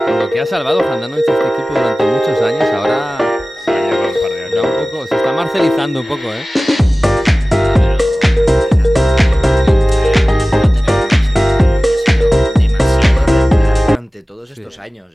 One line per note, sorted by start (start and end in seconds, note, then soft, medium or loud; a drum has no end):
0.00 6.78 A#6 medium
0.07 0.21 F4 medium
0.07 0.21 G4 medium
0.07 0.21 A#4 medium
0.07 0.21 C5 medium
0.20 cross-stick medium
0.32 0.47 A#4 medium
0.69 0.82 A#4 medium
0.79 0.93 E4 medium
0.79 0.93 G4 medium
0.79 0.93 A#4 medium
0.79 0.93 C5 medium
0.79 cross-stick medium
1.16 1.64 A#4 medium
1.27 1.73 E4 medium
1.27 1.73 G4 medium
1.27 1.73 A#4 medium
1.27 1.73 C5 medium
1.40 cross-stick medium
1.75 1.89 E4 medium
1.75 1.89 G4 medium
1.75 1.89 A#4 medium
1.75 1.89 C5 loud
1.99 2.57 D#4 medium
1.99 2.57 G4 medium
1.99 2.15 G4 medium
1.99 2.57 G#4 medium
1.99 2.57 C5 loud
2.36 3.01 A#4 medium
2.60 2.73 D#4 medium
2.60 2.73 G4 medium
2.60 2.73 G#4 medium
2.60 2.73 D#5 loud
2.85 2.94 D#4 medium
2.85 2.94 G4 medium
2.85 2.94 G#4 medium
2.85 2.94 C5 medium
3.20 3.33 F4 medium
3.20 3.33 G4 medium
3.20 3.33 A#4 medium
3.20 3.33 D5 medium
3.68 3.88 F4 medium
3.68 3.88 G4 medium
3.68 3.88 A#4 medium
3.68 3.88 E5 medium
3.92 4.05 F4 medium
3.92 4.05 G4 medium
3.92 4.05 A#4 medium
3.92 4.05 C5 medium
4.04 cross-stick medium
4.16 4.31 A#4 medium
4.52 4.66 A#4 medium
4.63 4.77 E4 medium
4.63 4.77 G4 medium
4.63 4.77 A#4 medium
4.63 4.77 C5 medium
4.63 cross-stick medium
5.11 5.57 E4 medium
5.11 5.57 G4 medium
5.11 5.57 A#4 medium
5.11 5.57 C5 medium
5.24 cross-stick medium
5.59 5.73 E4 medium
5.59 5.75 E4 medium
5.59 5.73 G4 medium
5.59 5.73 A#4 medium
5.59 5.73 C5 loud
5.84 reverse cymbal medium
6.55 snare medium
6.68 snare medium
6.79 13.96 A#6 medium
6.79 kick loud
6.79 crash loud
6.79 impact medium
6.79 shaker soft
6.93 shaker soft
7.03 7.15 G1 loud
7.03 7.17 F4 medium
7.03 7.17 G4 medium
7.03 7.17 A#4 medium
7.03 7.17 D5 loud
7.03 cross-stick medium
7.03 open hi-hat loud
7.03 shaker medium
7.17 shaker soft
7.27 kick loud
7.27 clap loud
7.27 shaker soft
7.41 shaker soft
7.51 7.73 G1 loud
7.51 7.72 F4 medium
7.51 7.72 G4 medium
7.51 7.72 A#4 medium
7.51 7.72 E5 loud
7.51 open hi-hat medium
7.51 shaker medium
7.65 shaker soft
7.75 7.87 G1 loud
7.75 7.89 F4 medium
7.75 7.89 G4 medium
7.75 7.89 A#4 medium
7.75 7.89 C5 medium
7.75 kick loud
7.75 shaker soft
7.99 8.15 A#4 medium
7.99 cross-stick medium
7.99 open hi-hat loud
7.99 shaker medium
8.13 shaker soft
8.23 kick loud
8.23 clap loud
8.23 shaker soft
8.37 8.50 A#4 medium
8.37 shaker soft
8.47 8.59 C2 loud
8.47 8.61 E4 medium
8.47 8.61 G4 medium
8.47 8.61 A#4 medium
8.47 8.61 C5 medium
8.47 open hi-hat medium
8.47 shaker medium
8.61 shaker soft
8.71 kick loud
8.71 shaker soft
8.85 9.33 A#4 loud
8.85 shaker soft
8.95 9.41 C2 medium
8.95 9.41 E4 medium
8.95 9.41 G4 medium
8.95 9.41 A#4 medium
8.95 9.41 C5 medium
8.95 cross-stick medium
8.95 open hi-hat loud
8.95 shaker medium
9.09 shaker soft
9.19 kick loud
9.19 clap loud
9.19 shaker soft
9.32 cross-stick medium
9.32 shaker soft
9.43 9.65 C2 loud
9.43 9.57 E4 medium
9.43 9.57 G4 medium
9.43 9.57 A#4 medium
9.43 9.57 C5 loud
9.43 open hi-hat loud
9.43 shaker medium
9.57 shaker soft
9.67 10.26 G#1 loud
9.67 10.25 D#4 medium
9.67 10.25 G4 medium
9.67 9.83 G4 medium
9.67 10.25 G#4 medium
9.67 10.25 C5 loud
9.67 kick loud
9.67 shaker soft
9.81 shaker soft
9.92 open hi-hat loud
9.92 shaker medium
10.05 10.69 A#4 medium
10.05 shaker soft
10.15 kick loud
10.15 clap loud
10.15 shaker soft
10.28 10.50 G#1 loud
10.28 10.41 D#4 loud
10.28 10.41 G4 medium
10.28 10.41 G#4 medium
10.28 10.41 D#5 loud
10.28 shaker soft
10.40 open hi-hat loud
10.40 shaker medium
10.53 10.60 G#1 loud
10.53 10.62 D#4 medium
10.53 10.62 G4 medium
10.53 10.62 G#4 medium
10.53 10.62 C5 medium
10.53 shaker soft
10.64 kick loud
10.64 shaker soft
10.77 shaker soft
10.88 10.99 G1 loud
10.88 11.01 F4 medium
10.88 11.01 G4 medium
10.88 11.01 A#4 medium
10.88 11.01 D5 loud
10.88 cross-stick medium
10.88 open hi-hat loud
10.88 shaker medium
11.01 shaker soft
11.11 kick loud
11.11 clap loud
11.11 shaker soft
11.25 shaker soft
11.36 11.57 G1 loud
11.36 11.56 F4 medium
11.36 11.56 G4 medium
11.36 11.56 A#4 medium
11.36 11.56 E5 loud
11.36 open hi-hat loud
11.36 shaker medium
11.49 shaker soft
11.59 11.71 G1 loud
11.59 11.73 F4 medium
11.59 11.73 G4 medium
11.59 11.73 A#4 medium
11.59 11.73 C5 medium
11.59 kick loud
11.59 shaker soft
11.84 11.99 A#4 medium
11.84 cross-stick medium
11.84 open hi-hat loud
11.84 shaker medium
11.97 shaker soft
12.07 kick loud
12.07 clap loud
12.07 shaker soft
12.20 12.34 A#4 medium
12.20 shaker soft
12.31 12.43 C2 loud
12.31 12.45 E4 medium
12.31 12.45 G4 medium
12.31 12.45 A#4 medium
12.31 12.45 C5 medium
12.31 open hi-hat loud
12.31 shaker medium
12.45 shaker soft
12.55 kick loud
12.55 shaker soft
12.69 shaker soft
12.80 13.25 C2 loud
12.80 13.25 E4 medium
12.80 13.25 G4 medium
12.80 13.25 A#4 medium
12.80 13.25 C5 medium
12.80 cross-stick medium
12.80 open hi-hat loud
12.80 shaker medium
12.93 shaker soft
13.03 kick loud
13.03 clap loud
13.03 shaker soft
13.17 cross-stick medium
13.17 shaker soft
13.27 13.49 C2 loud
13.27 13.43 E4 medium
13.27 13.41 E4 medium
13.27 13.41 G4 medium
13.27 13.41 A#4 medium
13.27 13.41 C5 loud
13.27 open hi-hat loud
13.27 shaker medium
13.41 shaker soft
13.51 13.86 G#1 loud
13.51 13.86 D#4 medium
13.51 13.86 G4 medium
13.51 13.86 G#4 medium
13.51 13.86 C5 loud
13.51 kick loud
13.51 shaker soft
13.65 shaker soft
13.76 open hi-hat loud
13.76 shaker medium
13.88 13.96 G#1 loud
13.88 13.96 D4 medium
13.88 13.96 D#4 medium
13.88 13.96 G4 medium
13.88 13.96 G#4 medium
13.88 13.96 C5 medium
13.88 shaker soft